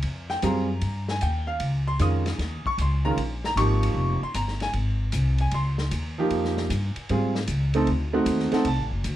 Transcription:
0.02 0.42 F2 medium
0.02 ride medium
0.30 0.43 G5 loud
0.30 snare soft
0.42 0.81 F#2 medium
0.42 0.66 G3 medium
0.42 0.67 C4 medium
0.42 0.67 F4 medium
0.42 0.67 G#4 medium
0.42 1.05 A#5 medium
0.42 hi-hat pedal medium
0.42 ride medium
0.81 1.20 G2 medium
0.81 ride medium
1.08 1.22 G#5 medium
1.08 snare medium
1.21 1.60 D#2 medium
1.21 1.47 G5 medium
1.21 hi-hat pedal medium
1.21 ride medium
1.47 1.60 F5 medium
1.60 1.99 C#2 medium
1.60 ride medium
1.88 2.00 C6 loud
1.99 2.38 F2 medium
1.99 2.23 D#3 medium
1.99 2.24 G#3 medium
1.99 2.24 C#4 medium
1.99 2.24 F4 medium
1.99 2.62 D#6 medium
1.99 hi-hat pedal medium
1.99 ride medium
2.26 snare medium
2.26 ride medium
2.39 2.63 D#2 medium
2.39 snare soft
2.39 ride medium
2.65 2.79 C#6 medium
2.65 muted upright bass stroke soft
2.65 kick medium
2.78 3.16 C#2 medium
2.78 3.06 C6 medium
2.78 hi-hat pedal soft
2.78 ride medium
3.05 3.17 D#3 medium
3.05 3.17 G#3 medium
3.05 3.17 C#4 medium
3.05 3.17 F4 medium
3.05 3.18 A#5 loud
3.17 3.55 A#1 medium
3.17 ride medium
3.44 3.58 A#5 loud
3.44 snare medium
3.56 3.94 G#1 medium
3.56 4.18 F3 medium
3.56 4.18 A#3 medium
3.56 4.17 D#4 medium
3.56 4.18 G4 medium
3.56 4.19 C#6 loud
3.56 hi-hat pedal medium
3.56 ride medium
3.83 ride medium
3.94 4.20 F1 medium
4.22 4.36 C6 medium
4.22 muted upright bass stroke soft
4.34 4.73 G1 medium
4.34 4.61 A#5 medium
4.34 hi-hat pedal medium
4.34 ride medium
4.48 snare soft
4.60 4.70 G#5 loud
4.60 snare soft
4.60 ride soft
4.73 5.12 G#1 medium
4.73 ride medium
5.12 5.51 C2 loud
5.12 hi-hat pedal medium
5.12 ride medium
5.38 5.53 G#5 medium
5.38 ride medium
5.51 5.91 C#2 medium
5.51 5.79 C6 medium
5.51 ride medium
5.78 snare soft
5.91 6.30 D#2 medium
5.91 hi-hat pedal medium
5.91 ride medium
6.18 6.68 F3 medium
6.18 6.68 A#3 medium
6.18 6.68 D#4 medium
6.18 6.69 G4 medium
6.30 6.69 F2 medium
6.30 ride medium
6.45 snare soft
6.57 snare soft
6.70 6.95 G2 loud
6.70 hi-hat pedal medium
6.70 ride medium
6.96 muted upright bass stroke soft
6.96 ride medium
7.09 7.47 G#2 medium
7.09 7.34 G3 medium
7.09 7.34 C4 medium
7.09 7.34 F4 medium
7.09 7.34 G#4 medium
7.09 ride medium
7.35 snare medium
7.47 7.86 C#2 loud
7.47 hi-hat pedal medium
7.47 ride medium
7.74 7.87 A3 medium
7.74 7.87 C4 medium
7.74 7.87 D#4 medium
7.74 7.87 A4 medium
7.74 ride medium
7.87 8.25 D2 medium
7.87 ride medium
8.13 8.50 A3 medium
8.13 8.50 C4 medium
8.13 8.51 D#4 medium
8.13 8.51 F#4 medium
8.26 8.51 D#2 loud
8.26 hi-hat pedal medium
8.26 ride medium
8.40 snare soft
8.52 8.65 A3 medium
8.52 8.65 C4 medium
8.52 8.65 D#4 medium
8.52 8.65 A4 medium
8.52 8.66 F#5 medium
8.52 muted upright bass stroke soft
8.52 snare soft
8.52 ride medium
8.65 8.78 C2 medium
8.65 8.83 A5 medium
8.65 ride medium
8.78 8.90 A1 medium
8.91 9.04 F#1 medium
9.04 9.15 D2 loud
9.04 hi-hat pedal medium
9.04 ride medium

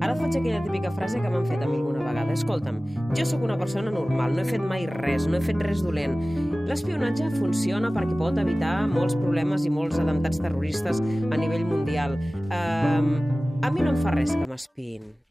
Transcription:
0.00 0.18 A2 medium
0.00 1.14 E3 medium
0.00 1.16 G3 soft
0.00 0.19 G4 soft
0.04 0.19 D#4 medium
0.19 0.67 E2 medium
0.19 0.53 E4 medium
0.54 0.68 F4 medium
0.67 1.01 G2 medium
0.67 1.02 G4 medium
1.02 1.16 A2 medium
1.02 1.17 A4 loud
1.16 1.65 A#2 medium
1.16 1.34 G#4 medium
1.34 1.50 G4 medium
1.50 3.09 C4 soft
1.50 1.66 G#4 medium
1.64 5.05 D3 medium
1.64 1.99 A#4 loud
2.00 2.14 F4 medium
2.13 2.62 A#2 medium
2.13 2.48 E4 medium
2.62 2.96 G#2 medium
2.96 3.11 A#2 medium
3.10 4.07 C3 medium
3.10 3.58 G3 soft
3.10 4.42 B3 medium
3.10 3.93 E4 soft
3.59 4.55 G3 medium
3.93 4.10 E4 soft
4.08 5.03 C3 medium
4.08 4.58 E4 medium
4.42 4.59 B3 soft
4.56 5.05 G3 medium
4.56 5.06 G4 medium
4.92 6.03 E4 soft
5.06 6.01 E2 medium
5.06 5.53 G#3 soft
5.06 6.35 D4 medium
5.06 5.87 G#4 medium
5.55 6.98 G#3 medium
5.88 6.51 G#4 soft
6.02 6.50 E2 medium
6.02 6.51 E4 medium
6.36 6.98 D4 soft
6.51 6.83 F2 medium
6.51 7.00 G#4 medium
6.84 6.99 G#2 medium
6.99 7.96 A2 medium
6.99 7.47 A3 soft
6.99 7.31 C#4 soft
6.99 7.81 A4 medium
7.32 8.29 C#4 soft
7.48 8.42 A3 medium
7.81 7.96 F#4 soft
7.96 8.91 E2 medium
7.96 8.46 F#4 medium
8.30 8.77 C#4 soft
8.43 8.91 A3 medium
8.43 8.94 A4 medium
8.79 8.92 C#4 soft
8.92 9.41 B2 medium
8.92 9.41 D3 soft
8.92 9.25 D4 soft
8.92 9.89 F4 soft
8.96 9.77 B4 medium
9.26 9.89 D4 soft
9.42 9.91 D3 medium
9.91 10.39 E2 medium
9.91 10.86 G#3 medium
9.91 10.87 D4 medium
9.91 10.74 E4 medium
9.91 10.87 B4 medium
10.40 10.73 F2 medium
10.74 10.88 G#2 medium
10.74 10.88 G#4 medium
10.89 11.85 A2 medium
10.89 11.35 C4 medium
10.89 11.37 E4 medium
10.89 11.22 G4 medium
11.22 11.37 B3 medium
11.37 12.80 C4 medium
11.37 11.71 E4 medium
11.71 11.85 G4 medium
11.86 12.33 E2 medium
11.86 12.68 A4 medium
12.34 12.67 G2 medium
12.67 12.82 A2 medium
12.82 13.77 B2 medium
12.82 13.62 D3 medium
12.82 13.14 D4 medium
12.82 13.78 A4 medium
12.82 13.78 D5 medium
13.16 13.77 D4 medium
13.30 13.64 C3 medium
13.63 13.78 D3 medium
13.78 14.27 E2 medium
13.78 14.45 B3 medium
13.78 14.11 D4 medium
13.78 14.45 G#4 medium
13.78 14.29 D5 medium
14.12 14.45 D4 medium
14.28 14.45 F2 medium
14.28 14.45 E4 medium

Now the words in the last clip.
Ara faig aquella típica frase que m'han fet a mi alguna vegada. Escolta'm, jo sóc una persona normal, no he fet mai res, no he fet res dolent. L'espionatge funciona perquè pot evitar molts problemes i molts atemptats terroristes a nivell mundial. Um, a mi no em fa res que m'espiïn.